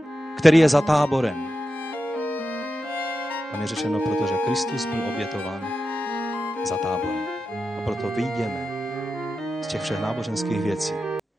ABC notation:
X:1
M:4/4
L:1/16
Q:1/4=64
K:Ab
V:1 name="Violin"
z2 a c' b a2 g f e3 f2 b a | g a3 b f2 g a b2 c' a4 | z16 |]
V:2 name="Violin"
A4 G2 A2 B2 c6 | B4 G4 A4 B2 c2 | f8 e4 B4 |]
V:3 name="Viola"
C2 B, A, C4 D C B, C D4 | E2 D C B,2 D2 C2 B,2 C D E F | A2 G B A G2 F E D3 E2 A G |]
V:4 name="Cello" clef=bass
z16 | z16 | A,,2 B,,2 C,2 D,2 E,4 F,2 E,2 |]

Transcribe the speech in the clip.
Který je za táborem. Tam je řečeno, protože Kristus byl obětovan za táborem. A proto vyjdeme z těch všech náboženských věcí